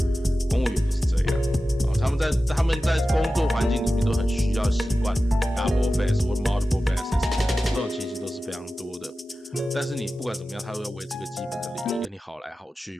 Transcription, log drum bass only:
0, 0, Header, 1, 2, 480
1, 0, Start_track
1, 0, Tempo, 517241
1, 1430, Time_signature, 4, 2, 24, 8
1, 11183, End_track
2, 0, Start_track
2, 0, Title_t, "Log drum bass"
2, 0, Program_c, 0, 39
2, 0, Note_on_c, 0, 29, 104
2, 215, Note_off_c, 0, 29, 0
2, 230, Note_on_c, 0, 29, 97
2, 597, Note_off_c, 0, 29, 0
2, 710, Note_on_c, 0, 32, 104
2, 942, Note_off_c, 0, 32, 0
2, 1089, Note_on_c, 0, 29, 88
2, 1184, Note_off_c, 0, 29, 0
2, 1190, Note_on_c, 0, 34, 98
2, 1422, Note_off_c, 0, 34, 0
2, 1431, Note_on_c, 0, 34, 108
2, 1663, Note_off_c, 0, 34, 0
2, 1670, Note_on_c, 0, 34, 104
2, 2135, Note_off_c, 0, 34, 0
2, 2150, Note_on_c, 0, 34, 99
2, 2517, Note_off_c, 0, 34, 0
2, 2630, Note_on_c, 0, 36, 91
2, 3095, Note_off_c, 0, 36, 0
2, 3111, Note_on_c, 0, 34, 90
2, 3350, Note_on_c, 0, 31, 106
2, 3364, Note_off_c, 0, 34, 0
2, 3583, Note_off_c, 0, 31, 0
2, 3590, Note_on_c, 0, 31, 113
2, 4055, Note_off_c, 0, 31, 0
2, 4070, Note_on_c, 0, 31, 97
2, 4437, Note_off_c, 0, 31, 0
2, 4550, Note_on_c, 0, 32, 96
2, 4783, Note_off_c, 0, 32, 0
2, 4929, Note_on_c, 0, 31, 92
2, 5029, Note_on_c, 0, 34, 91
2, 5043, Note_off_c, 0, 31, 0
2, 5262, Note_off_c, 0, 34, 0
2, 5270, Note_on_c, 0, 32, 119
2, 5502, Note_off_c, 0, 32, 0
2, 5509, Note_on_c, 0, 32, 104
2, 5974, Note_off_c, 0, 32, 0
2, 5990, Note_on_c, 0, 32, 104
2, 6222, Note_off_c, 0, 32, 0
2, 6232, Note_on_c, 0, 34, 98
2, 6363, Note_off_c, 0, 34, 0
2, 6369, Note_on_c, 0, 32, 100
2, 6466, Note_off_c, 0, 32, 0
2, 6608, Note_on_c, 0, 30, 90
2, 6706, Note_off_c, 0, 30, 0
2, 6849, Note_on_c, 0, 32, 94
2, 6943, Note_off_c, 0, 32, 0
2, 6949, Note_on_c, 0, 34, 94
2, 7084, Note_off_c, 0, 34, 0
2, 7089, Note_on_c, 0, 32, 97
2, 7186, Note_off_c, 0, 32, 0
2, 11183, End_track
0, 0, End_of_file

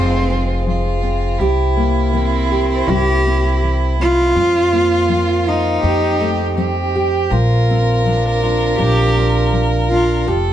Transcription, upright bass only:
0, 0, Header, 1, 2, 480
1, 0, Start_track
1, 0, Key_signature, -2, "major"
1, 0, Tempo, 739827
1, 907, Time_signature, 4, 2, 24, 8
1, 6825, End_track
2, 0, Start_track
2, 0, Title_t, "Upright bass"
2, 0, Program_c, 0, 32
2, 0, Note_on_c, 0, 29, 94
2, 880, Note_off_c, 0, 29, 0
2, 903, Note_on_c, 0, 36, 91
2, 1839, Note_off_c, 0, 36, 0
2, 1863, Note_on_c, 0, 36, 95
2, 2799, Note_off_c, 0, 36, 0
2, 2823, Note_on_c, 0, 41, 92
2, 3759, Note_off_c, 0, 41, 0
2, 3781, Note_on_c, 0, 41, 86
2, 4718, Note_off_c, 0, 41, 0
2, 4738, Note_on_c, 0, 34, 97
2, 5677, Note_off_c, 0, 34, 0
2, 5703, Note_on_c, 0, 34, 91
2, 6640, Note_off_c, 0, 34, 0
2, 6669, Note_on_c, 0, 29, 92
2, 6825, Note_off_c, 0, 29, 0
2, 6825, End_track
0, 0, End_of_file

